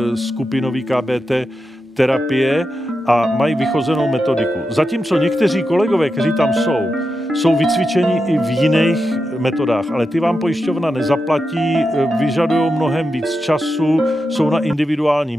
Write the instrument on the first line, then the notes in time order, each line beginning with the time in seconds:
handbells
Already playing: A3 C#5
0.59 E4
2.12 D4 A4 D5
2.50 C4
2.88 A#3
3.23 A3 E5
3.61 C4 F5
3.99 E4 E5
4.19 C5
4.37 F4 A4 D5
4.76 E4
5.13 D4 C5
5.49 C4
5.88 A#3
6.20 A3 D5
6.40 E5
6.56 A#3 A#4 D5
6.93 C4
7.30 D4
7.47 E5
7.63 A#3 F5
8.03 G3 A#4 E5
8.38 A#3
8.57 C5
8.75 A3 A4 D5
9.12 C4
9.53 D4
9.88 A#3
10.26 A3 A4
10.63 C#4
10.99 D4 A4 D5
11.38 C4
11.57 F5
11.75 A#3 E5
11.94 F5
12.11 A3 E5
12.50 C4 F5
12.87 E4
13.23 F4 A4 D5
13.61 D4
13.98 A#3 C5
14.35 A3
14.70 G3